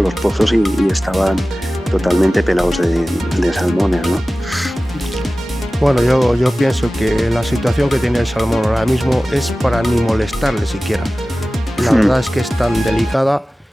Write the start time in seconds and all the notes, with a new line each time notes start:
Already playing: D#3 G#3 C#4 F4 G#4
0.05 F3, snare, closed hi-hat, high conga
0.17 C#2 A#4, open hi-hat, ride, high woodblock
0.30 A#4, kick, snare, closed hi-hat
0.41 A#3, kick, snare, closed hi-hat, ride, high conga
0.65 C#2, open hi-hat, ride, high woodblock
0.78 C#4, snare, closed hi-hat, high conga
0.89 G3 A#3 G4, kick, closed hi-hat, ride
1.02 F3, closed hi-hat
1.14 D#2, open hi-hat, ride, high conga
1.26 D#2 A#4, snare, closed hi-hat, low conga
1.38 G3, kick, snare, closed hi-hat, ride
1.51 A#4, snare, low conga
1.62 D#2, open hi-hat, ride, high conga
1.75 G3, closed hi-hat
1.86 A#3, kick, closed hi-hat, ride
1.99 F3, closed hi-hat, high conga, low conga
2.10 D#2 A#4, open hi-hat, ride, high woodblock
2.23 A#4, snare, closed hi-hat
2.35 A#3, kick, snare, closed hi-hat, ride, high conga
2.59 D#1, snare, open hi-hat, ride, high woodblock
2.72 C#4, closed hi-hat, high conga
2.83 C3 F3 G#3 A#3 G#4, kick, closed hi-hat, open hi-hat
2.96 F3, closed hi-hat
3.07 F2, open hi-hat, ride, high conga
3.20 D#2 A#4, snare, closed hi-hat, low conga
3.31 G#3, kick, snare, closed hi-hat, ride
3.44 A#4, ride, low conga
3.56 F2, open hi-hat, ride, high conga
3.68 G#3, closed hi-hat
3.80 A#3, kick, closed hi-hat, ride
3.92 F3, snare, closed hi-hat, high conga
4.04 F2 A#4, open hi-hat, ride, high woodblock
4.17 A#4, kick, snare, closed hi-hat
4.28 A#3, kick, snare, closed hi-hat, ride, high conga
4.52 F2, open hi-hat, ride, high woodblock
4.65 C4, snare, closed hi-hat, high conga
4.76 C#3 A#3, kick, closed hi-hat, ride
4.89 F3, closed hi-hat
5.01 A#1, open hi-hat, ride, high conga
5.13 A#1 A#4, snare, closed hi-hat, low conga
5.25 G#3, kick, snare, closed hi-hat, ride
5.38 A#4, snare, low conga
5.49 A#1, open hi-hat, ride, high conga
5.62 G#3, closed hi-hat
5.73 A#3, kick, closed hi-hat, ride
5.86 F3, closed hi-hat, high conga, low conga
5.97 A#1 A#4, open hi-hat, ride, high woodblock
6.10 A#4, snare, closed hi-hat
6.22 A#3, kick, snare, closed hi-hat, ride, high conga
6.46 A#2, snare, open hi-hat, ride, high woodblock
6.59 C#4, closed hi-hat, high conga
6.70 D#3 G#3 A#3 C#4, kick, closed hi-hat, open hi-hat
6.83 F3, closed hi-hat
6.94 C#2, open hi-hat, ride, high conga
7.07 G#1 A#4, snare, closed hi-hat, low conga
7.18 G#3, kick, snare, closed hi-hat, ride
7.31 A#4, ride, low conga
7.43 C#2, open hi-hat, ride, high conga
7.55 G#3, closed hi-hat
7.67 A#3, kick, closed hi-hat, ride
7.80 F3, snare, closed hi-hat, high conga
7.91 C#2 A#4, open hi-hat, ride, high woodblock
8.04 A#4, kick, snare, closed hi-hat
8.15 A#3, kick, snare, closed hi-hat, ride, high conga
8.39 C#2, open hi-hat, ride, high woodblock
8.52 C#4, snare, closed hi-hat, high conga
8.64 G3 A#3 F4 G4, kick, closed hi-hat, ride
8.76 F3, closed hi-hat
8.88 D#2, open hi-hat, ride, high conga
9.01 D#2 A#4, snare, closed hi-hat, low conga
9.12 G3, kick, snare, closed hi-hat, ride
9.25 A#4, snare, low conga
9.36 D#2, open hi-hat, ride, high conga
9.49 G3, closed hi-hat
9.60 A#3, kick, closed hi-hat, ride
9.73 F3, closed hi-hat, high conga, low conga
9.84 D#2 A#4, snare, open hi-hat, ride, high woodblock
9.97 A#4, closed hi-hat
10.09 A#3, kick, snare, closed hi-hat, ride, high conga
10.22 snare, ride
10.33 D#1, open hi-hat, high woodblock
10.46 C#4, snare, closed hi-hat, ride, high conga
10.57 C3 F3 G#3 A#3 G#4, kick, closed hi-hat, open hi-hat
10.70 F3, closed hi-hat
10.81 F2, open hi-hat, ride, high conga
10.94 D#2 A#4, snare, closed hi-hat, low conga
11.05 G#3, kick, snare, closed hi-hat, ride
11.18 A#4, closed hi-hat, ride, low conga
11.30 F2, open hi-hat, ride, high conga
11.42 G#3, closed hi-hat
11.54 A#3, kick, closed hi-hat, ride
11.67 F3, snare, closed hi-hat, high conga
11.78 F2, open hi-hat, ride, low conga, high woodblock
11.91 C4, kick, snare, closed hi-hat
12.02 A#4, kick, snare, closed hi-hat, ride, high conga
12.15 A#4, closed hi-hat
12.26 F2, open hi-hat, ride, high woodblock
12.39 F4, snare, closed hi-hat, high conga
12.51 C#3 G#3 A#3 F5 G#5 F6, kick, closed hi-hat, crash, ride
12.63 F3, closed hi-hat
12.75 A#1, open hi-hat, ride, high conga
12.88 A#1 A#4, snare, closed hi-hat, low conga
12.99 G#3, kick, snare, closed hi-hat, ride
13.12 A#4, snare, low conga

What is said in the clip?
los pozos y, estaban totalmente pelados de, salmones, ¿no? Bueno, yo, yo pienso que la situación que tiene el salmón ahora mismo es para ni molestarle siquiera. La hmm. verdad es que es tan delicada